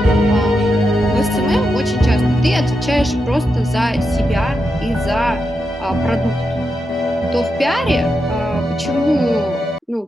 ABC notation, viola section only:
X:1
M:3/4
L:1/8
Q:1/4=92
K:B
V:1 name="Viola section"
A2 G2 F2 | D4 z2 | [K:Em] B B B B B B | B B B B B B |
B B B B B B |]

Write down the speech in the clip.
а, в SMM очень часто ты отвечаешь просто за себя и за а, продукт. То в пиаре, а, почему, ну,